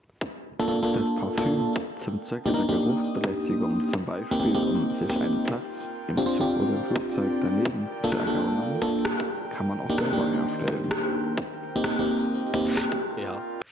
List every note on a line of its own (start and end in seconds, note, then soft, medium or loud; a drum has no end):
0.21 1.84 D4 medium
0.21 kick loud
0.58 0.66 A#3 medium
0.58 0.66 D4 medium
0.58 0.66 F4 medium
0.58 0.66 A4 medium
0.58 13.62 A#4 medium
0.68 0.80 A#3 medium
0.68 0.80 D4 medium
0.68 0.80 F4 medium
0.68 0.80 A4 medium
0.83 1.36 A#3 medium
0.83 1.36 D4 medium
0.83 1.36 F4 medium
0.83 1.36 A4 medium
0.83 13.62 G5 medium
0.95 2.70 F5 medium
1.38 1.83 A#3 medium
1.38 1.83 D4 medium
1.38 1.83 F4 medium
1.38 1.83 A4 medium
1.38 kick medium
1.76 kick medium
1.84 6.43 C4 medium
2.18 5.56 D#6 medium
2.46 2.53 A#3 medium
2.46 2.53 D4 medium
2.46 2.53 D#4 medium
2.46 2.53 G4 medium
2.54 2.66 A#3 medium
2.54 2.66 D4 medium
2.54 2.66 D#4 medium
2.54 2.66 A#4 medium
2.69 3.92 A#3 medium
2.69 3.92 D4 medium
2.69 3.92 D#4 medium
2.69 3.92 G4 medium
3.24 kick loud
3.93 kick loud
4.16 10.15 F4 medium
4.31 4.38 A#3 medium
4.31 4.38 C4 medium
4.31 4.38 D#4 medium
4.31 4.38 G4 medium
4.40 4.52 A#3 medium
4.40 4.52 C4 medium
4.40 4.52 D#4 medium
4.40 4.52 G4 medium
4.54 5.07 A#3 medium
4.54 5.08 C4 medium
4.54 5.08 D#4 medium
4.54 5.08 G4 medium
5.09 5.55 A#3 medium
5.09 5.55 C4 medium
5.09 5.55 D#4 medium
5.09 5.55 G4 medium
5.09 kick loud
5.48 kick loud
6.01 10.15 D5 medium
6.17 6.25 C4 medium
6.17 6.25 D4 medium
6.17 6.25 F4 medium
6.17 6.25 G4 medium
6.26 6.38 C4 medium
6.26 6.38 D4 medium
6.26 6.38 F4 medium
6.26 6.38 C5 medium
6.41 7.64 C4 medium
6.41 7.64 D4 medium
6.41 7.64 F4 medium
6.41 7.64 G4 medium
6.96 kick medium
7.65 kick loud
8.04 8.10 A#3 medium
8.04 8.10 D4 medium
8.04 8.10 F4 medium
8.04 8.10 A4 medium
8.12 8.25 A#3 medium
8.12 cross-stick loud
8.27 8.80 A#3 medium
8.27 8.80 D4 medium
8.27 8.80 F4 medium
8.27 8.80 A4 medium
8.82 9.27 A#3 medium
8.82 9.27 D4 medium
8.82 9.27 F4 medium
8.82 9.27 A4 medium
8.82 kick medium
9.05 cross-stick loud
9.20 kick medium
9.28 12.04 D#3 medium
9.45 12.04 C5 medium
9.90 9.97 A#3 medium
9.90 9.97 D4 medium
9.90 9.97 D#4 medium
9.90 9.97 G4 medium
9.98 10.10 A#3 medium
9.98 10.10 D4 medium
9.98 10.10 D#4 medium
9.98 10.10 A#4 medium
9.98 cross-stick loud
10.13 11.37 A#3 medium
10.13 11.37 D4 medium
10.13 11.37 D#4 medium
10.13 11.37 G4 medium
10.68 kick medium
10.91 cross-stick loud
11.37 13.62 C4 medium
11.37 kick loud
11.60 13.62 F4 medium
11.76 11.82 A#3 medium
11.76 11.82 C4 medium
11.76 11.82 D#4 medium
11.76 11.82 G4 medium
11.76 13.00 D#5 medium
11.84 11.97 A#3 medium
11.84 11.97 C4 medium
11.84 11.97 D#4 medium
11.84 11.97 G4 medium
11.84 cross-stick loud
11.99 12.52 A#3 medium
11.99 12.52 C4 medium
11.99 12.52 D#4 medium
11.99 12.52 G4 medium
12.54 12.99 A#3 medium
12.54 12.99 C4 medium
12.54 12.99 D#4 medium
12.54 12.99 G4 medium
12.54 kick medium
12.77 cross-stick loud
12.92 kick medium
13.31 13.62 D5 medium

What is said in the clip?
Das Parfüm zum Zwecke der Geruchsbelästigung, zum Beispiel um sich einen Platz im Zug oder im Flugzeug daneben zu ergaunern, kann man auch selber herstellen. Ja,